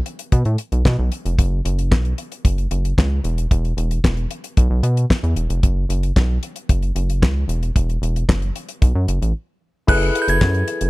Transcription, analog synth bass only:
0.32 0.43 B2 loud
0.46 0.57 A2 medium
0.72 0.83 B1 medium
0.85 0.96 B2 medium
0.99 1.10 B1 medium
1.25 1.36 F1 medium
1.38 1.61 F#1 loud
1.65 1.93 F#1 loud
1.92 2.14 B1 medium
2.45 2.67 F#1 medium
2.71 2.93 F#1 medium
2.98 3.20 C#2 medium
3.24 3.46 E1 loud
3.51 3.73 E1 loud
3.77 3.99 E1 loud
4.04 4.26 E1 medium
4.57 4.68 B1 loud
4.70 4.81 B1 medium
4.83 5.05 B2 medium
5.23 5.34 E2 medium
5.36 5.47 E1 medium
5.49 5.61 F1 medium
5.63 5.85 F#1 loud
5.89 6.12 F#1 medium
6.16 6.38 B1 medium
6.69 6.91 F#1 medium
6.96 7.24 F#1 medium
7.22 7.44 C#2 medium
7.48 7.71 E1 medium
7.76 7.98 E1 loud
8.02 8.24 E1 loud
8.29 8.51 F#1 medium
8.82 8.93 B1 loud
8.95 9.06 F#2 medium
9.08 9.19 F#1 medium
9.22 9.33 A1 medium
9.88 10.10 F#1 loud
10.28 10.39 F#1 loud
10.41 10.63 F#2 loud
10.81 10.90 F#1 medium

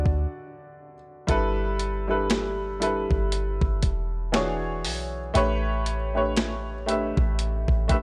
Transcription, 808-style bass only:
0.06 0.26 D2 loud
1.29 3.07 G1 loud
3.11 3.59 G1 loud
3.62 3.82 G1 loud
3.83 4.86 E1 loud
4.85 5.33 B1 loud
5.35 7.13 A1 loud
7.17 7.66 A1 loud
7.68 7.89 A1 loud
7.90 8.02 A1 loud

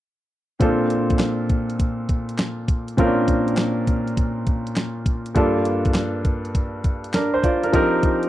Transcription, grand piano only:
0.60 2.94 A#2 medium
0.60 2.94 C4 medium
0.60 2.94 D4 medium
0.60 2.95 F4 medium
0.60 2.95 A4 medium
2.97 5.31 A#2 medium
2.97 5.32 C4 medium
2.97 3.07 C#4 medium
2.97 5.32 F4 medium
2.97 5.33 A#4 medium
3.05 5.34 D4 medium
5.35 7.39 G2 medium
5.35 7.39 A#3 medium
5.35 7.10 D4 medium
5.35 7.11 F4 medium
5.35 7.11 A4 medium
7.14 7.33 D4 medium
7.14 7.33 A#4 medium
7.34 7.43 C5 medium
7.44 7.63 F4 medium
7.44 7.63 D5 medium
7.64 7.92 D4 medium
7.64 7.73 A#4 medium
7.72 8.29 F3 medium
7.72 8.29 C4 medium
7.72 8.29 D#4 medium
7.72 8.29 G4 medium
7.72 8.29 A#4 medium

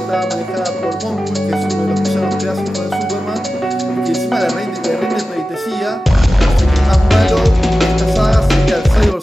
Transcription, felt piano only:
0.00 0.12 F#4 medium
0.13 0.30 C#5 loud
0.31 0.38 F#5 medium
0.48 0.60 F#4 medium
0.65 0.82 C#5 medium
0.83 0.95 F#4 loud
1.18 1.25 G4 medium
1.35 1.43 C#5 medium
1.53 1.65 F#5 loud
1.70 1.82 F#4 medium
1.88 2.00 F#4 medium
2.05 2.22 C#5 medium
2.22 2.35 F#4 loud
2.57 2.65 G4 medium
2.75 2.82 C#5 medium
2.92 3.04 F#5 loud
3.10 3.22 F#4 medium
3.27 3.39 F#4 medium
3.45 3.61 C#5 medium
3.62 3.74 F#4 loud
3.97 4.04 F#4 medium
4.14 4.22 C#5 medium
4.32 4.44 F#5 loud
4.49 4.61 F#4 medium
4.67 4.79 F#4 medium
4.84 5.01 C#5 medium
5.02 5.14 F#4 loud
5.36 5.44 F#4 medium
5.54 5.66 A4 medium
5.71 5.83 F#4 medium
5.89 6.01 F#4 medium

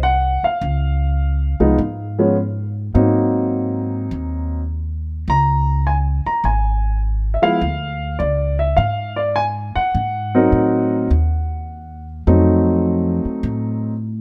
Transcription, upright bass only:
0.00 0.40 C2 medium
0.43 muted upright bass stroke soft
0.61 1.56 C#2 medium
1.60 1.77 C2 medium
1.78 2.91 G#2 medium
2.95 4.08 G#2 medium
4.11 5.24 D#2 medium
5.28 6.22 C#2 medium
6.26 muted upright bass stroke soft
6.44 7.39 G#1 medium
7.43 muted upright bass stroke soft
7.61 8.15 D2 medium
8.20 8.74 C#2 medium
8.78 9.72 G#2 medium
9.76 muted upright bass stroke soft
9.95 10.48 G#2 medium
10.52 11.06 A2 medium
11.11 12.23 D#2 medium
12.27 13.21 F2 medium
13.25 muted upright bass stroke soft
13.43 14.20 A2 medium

